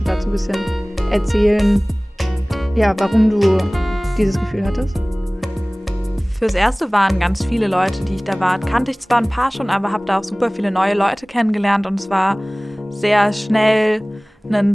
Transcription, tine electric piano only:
X:1
M:4/4
L:1/16
Q:"Swing 16ths" 1/4=98
K:Ebdor
V:1 name="Tine electric piano"
[G,EFB]3 [G,EFB]3 [G,EFB]2 z6 [G,EFB] z | [A,DFB]3 [A,DFB]3 [A,DFB]2 [F,CEA] z2 [F,CEA] z2 [F,CEA] z | [G,EFB]3 [G,EFB]3 [G,EFB]2 z6 [G,EFB] z | [D,A,DFB]3 [D,A,DFB]3 [D,A,DFB]2 [D,A,DFB] z2 [D,A,DFB] z2 [D,A,DFB] z |
[G,EFB]3 [G,EFB]3 [G,EFB]2 z6 [G,EFB] z | [D,A,DFB]3 [D,A,DFB]3 [D,A,DFB]2 [D,A,DFB] z2 [D,A,DFB] z2 [D,A,DFB] z |]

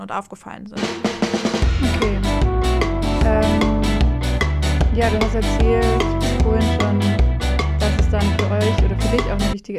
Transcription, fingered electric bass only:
X:1
M:4/4
L:1/8
Q:"Swing" 1/4=151
K:Em
V:1 name="Fingered electric bass" clef=bass
z8 | E,,,2 G,,,2 A,,, B,,, F,,,2 | E,,,2 G,,,2 B,,,2 D,,2 | E,,,2 G,,,2 A,,, B,,, F,,,2 |
E,,2 G,,2 B,,, C,, D,,2 | E,,2 G,,2 A,,,2 F,,,2 |]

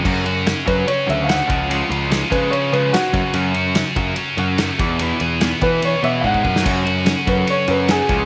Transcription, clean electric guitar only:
X:1
M:4/4
L:1/8
Q:1/4=145
K:F#m
V:1 name="Clean electric guitar" clef=bass
[F,,C,F,] [F,,C,] [F,,C,] [F,,C,F,] [F,,C,] [F,,C,F,] [F,,C,] [C,^E,G,] | [C,^E,G,] [C,E,] [C,E,] [C,E,G,] [C,E,] [C,E,G,] [C,E,] [F,,C,F,] | [F,,C,F,] [F,,C,] [F,,C,] [F,,C,F,] [F,,C,] [F,,C,F,] [F,,C,] [E,,B,,E,] | [E,,B,,E,] [E,,B,,] [E,,B,,] [E,,B,,E,] [E,,B,,] [E,,B,,E,] [E,,B,,] [E,,B,,] |
[F,,C,F,] [F,,C,] [F,,C,] [F,,C,F,] [F,,C,] [F,,C,F,] [F,,C,] [C,^E,G,] |]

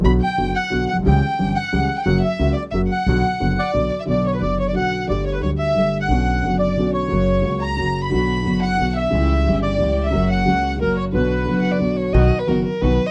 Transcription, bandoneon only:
X:1
M:3/4
L:1/16
Q:1/4=178
K:Bm
V:1 name="Bandoneon"
b2 g4 f4 f2 | g6 f4- f g | f2 e4 d2 e2 f2- | f6 d4- d e |
d2 c B d2 c d f4 | d2 c B c2 e4- e f- | f6 d4 c2- | c6 ^a4- a b- |
b6 f4 e2- | e6 d4- d e- | e2 f6 ^A2 c2 | B8 z4 |
[K:B] z12 |]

